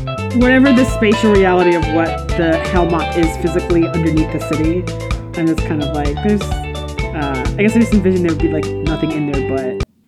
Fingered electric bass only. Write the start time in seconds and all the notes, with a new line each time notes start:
Already playing: C3
0.18 G2
0.41 A1
0.77 A1
1.82 A2
2.06 C#2
2.29 D2
2.66 D2
3.23 C2
3.70 C3
3.94 E2
4.17 A1
4.53 A1
5.58 A2
5.81 C2
6.05 D2
6.42 D2
6.99 C2
7.45 C3
7.69 A1
7.92 G1
8.29 G1
9.33 G1